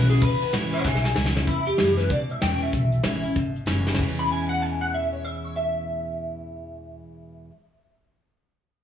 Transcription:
Already playing: upright bass B1, steel-string acoustic guitar B2
0.09 steel-string acoustic guitar C#4 E4, clean electric guitar G#4, ride
0.21 upright bass G#1, steel-string acoustic guitar E2, clean electric guitar B4, kick, ride
0.41 ride
0.53 upright bass A1, steel-string acoustic guitar E3 G#3 C#4 E4, snare, ride
0.73 clean electric guitar C#5 F#5, ride
0.84 upright bass B1, steel-string acoustic guitar B2, clean electric guitar E5 G#5, kick, snare
0.95 snare
1.04 clean electric guitar G#5, snare
1.15 upright bass C#2, steel-string acoustic guitar E3 G#3 C#4 E4, snare
1.26 snare
1.35 steel-string acoustic guitar C#4 E4, snare
1.47 upright bass E2, steel-string acoustic guitar E2, clean electric guitar E4, kick, closed hi-hat
1.67 clean electric guitar G4, closed hi-hat
1.78 upright bass F#2, steel-string acoustic guitar E3 G#3 C#4 E4, snare, closed hi-hat
1.97 clean electric guitar B4, snare, closed hi-hat
2.10 upright bass G#2, steel-string acoustic guitar B2, clean electric guitar D5, kick, closed hi-hat
2.29 clean electric guitar E5, closed hi-hat
2.41 upright bass E2, steel-string acoustic guitar E3 G#3 C#4 E4, clean electric guitar G5, snare, closed hi-hat
2.61 clean electric guitar E5, closed hi-hat
2.73 upright bass B1, steel-string acoustic guitar E2, kick, closed hi-hat
2.92 closed hi-hat
3.04 upright bass A1, steel-string acoustic guitar E3 G#3 C#4 E4, snare, closed hi-hat
3.22 steel-string acoustic guitar C#4 E4, closed hi-hat
3.36 upright bass G#1, steel-string acoustic guitar B2, kick, closed hi-hat
3.55 closed hi-hat
3.66 upright bass F#1, steel-string acoustic guitar E3 G#3 C#4 E4, snare, closed hi-hat
3.87 steel-string acoustic guitar C#4 E4, snare
3.94 steel-string acoustic guitar E2, snare, crash
3.99 upright bass E2, steel-string acoustic guitar B2 E3 G#3 C#4 E4, kick
4.19 clean electric guitar B5
4.32 clean electric guitar G#5
4.49 clean electric guitar F#5
4.62 clean electric guitar G#5
4.81 clean electric guitar F#5
4.94 clean electric guitar E5
5.13 clean electric guitar C#5
5.25 clean electric guitar E5
5.44 clean electric guitar C#5
5.56 clean electric guitar E5

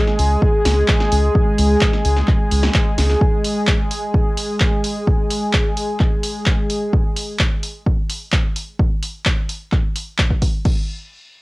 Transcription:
Already playing: analog synth pad G#3 G#4
0.07 snare
0.19 analog synth bass C#2, open hi-hat
0.42 kick
0.65 analog synth bass C#2, snare, open hi-hat
0.88 kick, clap
1.00 snare
1.12 analog synth bass C#2, open hi-hat
1.35 kick
1.58 analog synth bass C#2, open hi-hat
1.81 kick, clap
1.93 snare
2.05 analog synth bass C#2, open hi-hat
2.17 snare
2.28 kick, clap
2.51 analog synth bass C#2, open hi-hat
2.63 snare
2.74 kick, clap
2.98 analog synth bass C#2, snare, open hi-hat
3.10 snare
3.21 kick
3.44 open hi-hat
3.67 kick, clap
3.91 open hi-hat
4.14 kick
4.37 open hi-hat
4.60 kick, clap
4.84 open hi-hat
5.07 kick
5.30 open hi-hat
5.53 kick, clap
5.77 open hi-hat
6.00 kick, clap
6.23 open hi-hat
6.46 kick, clap
6.70 open hi-hat
6.93 kick
7.16 open hi-hat
7.39 kick, clap
7.63 open hi-hat
7.86 kick
8.10 open hi-hat
8.32 kick, clap
8.56 open hi-hat
8.79 kick
9.03 open hi-hat
9.25 kick, clap
9.49 open hi-hat
9.72 kick, clap
9.96 open hi-hat
10.18 kick, clap
10.30 kick
10.42 kick, open hi-hat
10.65 kick, crash

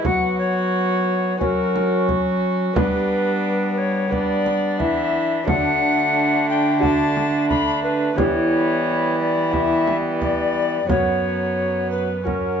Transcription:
0.02 lute F#3 B3 F#4, cello F#3, bassoon B3, recorder F#5, frame drum
0.06 viola F#4
0.38 recorder C#5
1.37 lute F#3 C#4 F#4, cello F#3, bassoon C#4, viola F#4, recorder B4, frame drum
1.44 recorder A#4
1.76 frame drum
2.09 frame drum
2.73 cello G3, lute G3 B3 D4 B4, bassoon B3, viola D4, recorder B4, frame drum
3.78 recorder C#5
4.08 lute B3 D4 B4, bassoon B3, viola D4, recorder D5
4.12 frame drum
4.46 frame drum
4.79 cello E3, lute E3, recorder E5, frame drum
5.44 lute D3 F#3 D4 A4, bassoon A3, viola D4, recorder F#5
5.48 cello D3, frame drum
6.49 recorder G5
6.79 bassoon A3, lute D4 F#4 A4, recorder A5
6.83 viola D4, frame drum
7.17 frame drum
7.49 recorder B5, frame drum
7.83 recorder B4
8.14 cello E3, lute E3 B3 E4 G4, viola B3, recorder C#5, frame drum
8.19 bassoon G3
9.20 recorder D5
9.50 bassoon G3, lute B3 E4 G4, viola B3, recorder E5, frame drum
9.88 frame drum
10.21 recorder D5, frame drum
10.86 cello F#2, lute F#2 B3 C#4 F#4, bassoon F#3, viola B3, recorder C#5, frame drum
11.91 recorder B4
12.24 bassoon F#3, lute C#4 F#4, viola C#4, recorder A#4, frame drum

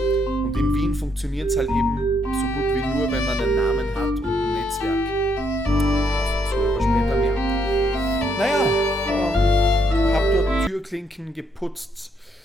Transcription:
Already playing: upright bass G1, violin C5
0.00 vibraphone G4
0.27 vibraphone C4
0.55 upright bass G1, vibraphone D4
1.40 vibraphone G4
1.68 upright bass G1, vibraphone A#3
1.97 vibraphone G4
2.25 vibraphone C4, violin G4
2.54 vibraphone G4
2.82 vibraphone C4, violin E5
3.10 upright bass G1, violin D5
3.39 vibraphone G4, violin A#4
3.95 vibraphone D4, violin A#4
4.24 upright bass G1, vibraphone F4, violin A4
4.80 vibraphone E4, violin G4
5.09 vibraphone G4
5.37 vibraphone C4, violin E5
5.65 upright bass G1, harmonium G3 E4 A4 A#4, vibraphone D4, violin D5
6.51 vibraphone G4, violin C5
6.78 upright bass G1, harmonium A#3 C4 F4, vibraphone A#3, violin A#4
7.08 vibraphone G4
7.36 vibraphone C4, violin G4
7.64 vibraphone G4
7.93 vibraphone C4, violin E5
8.20 upright bass G1, harmonium G3 D4 A4 A#4, violin D5
8.49 vibraphone G4
9.06 vibraphone D4, violin E5
9.33 upright bass G1, harmonium F3 A3, vibraphone F4, violin F5
9.91 vibraphone E4, violin E5
10.19 vibraphone G4
10.47 vibraphone C4, viola E4

